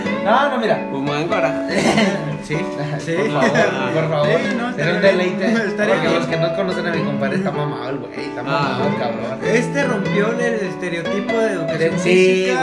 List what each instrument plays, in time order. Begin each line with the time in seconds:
0.04 steel-string acoustic guitar A3, ukulele C#4 E4 A4 C#5, resonator guitar played with a steel bar C#5
0.42 ukulele C#4 E4 C#5
0.65 ukulele C#4 E4 A4 C#5
0.74 steel-string acoustic guitar G3
0.79 resonator guitar played with a steel bar B4
1.06 steel-string acoustic guitar B3, ukulele E4, resonator guitar played with a steel bar D5
1.28 ukulele C#4 E4 A4 C#5, steel-string acoustic guitar C#4, resonator guitar played with a steel bar E5
1.69 steel-string acoustic guitar G3, resonator guitar played with a steel bar B4
1.91 ukulele C#4 E4 A4 C#5, resonator guitar played with a steel bar C#5
1.95 steel-string acoustic guitar A3
2.53 ukulele D4 F#4 B4 D5
3.16 ukulele D4 F#4 B4 D5
3.55 ukulele D4 F#4 D5
3.60 steel-string acoustic guitar G3, resonator guitar played with a steel bar B4
3.79 ukulele D4 F#4 B4 D5
4.22 steel-string acoustic guitar A3, resonator guitar played with a steel bar C#5
4.41 steel-string acoustic guitar F#3, ukulele D4 F#4 B4 D5, resonator guitar played with a steel bar B4
4.81 steel-string acoustic guitar G3, resonator guitar played with a steel bar B4
5.04 steel-string acoustic guitar G#3, ukulele E4 G#4 B4 E5, resonator guitar played with a steel bar C5
5.24 resonator guitar played with a steel bar C#5
5.43 ukulele E4 G#4 E5
5.66 ukulele E4 G#4 B4 E5
6.06 steel-string acoustic guitar B3, ukulele E4 G#4 E5, resonator guitar played with a steel bar D5
6.28 steel-string acoustic guitar B3, ukulele E4 G#4 B4 E5
6.32 resonator guitar played with a steel bar E5
6.69 steel-string acoustic guitar G#3, resonator guitar played with a steel bar B4
6.91 steel-string acoustic guitar G#3, ukulele E4 G#4 B4 E5, resonator guitar played with a steel bar C#5
7.53 ukulele D4 E4 G4 A4
8.16 ukulele D4 E4 G4 A4
8.53 ukulele D4 E4 A4
8.62 steel-string acoustic guitar G3, resonator guitar played with a steel bar B4
8.78 ukulele C#4 E4 G4 A4
8.82 steel-string acoustic guitar A3, resonator guitar played with a steel bar C#5
9.40 steel-string acoustic guitar E3, ukulele C#4 E4 G4 A4
9.45 resonator guitar played with a steel bar A4
9.82 steel-string acoustic guitar G3, resonator guitar played with a steel bar B4
10.02 steel-string acoustic guitar F#3, ukulele D4 F#4 B4 C#5, resonator guitar played with a steel bar C5
10.22 resonator guitar played with a steel bar C#5
10.41 ukulele D4 F#4 C#5
10.64 ukulele D4 F#4 B4 C#5
11.05 steel-string acoustic guitar B3, ukulele D4 F#4, resonator guitar played with a steel bar D5
11.27 steel-string acoustic guitar C#4, ukulele F#4 B4 C#5, resonator guitar played with a steel bar E5
11.68 steel-string acoustic guitar G3, resonator guitar played with a steel bar B4
11.89 steel-string acoustic guitar F#3, ukulele D4 F#4 B4 C#5, resonator guitar played with a steel bar C#5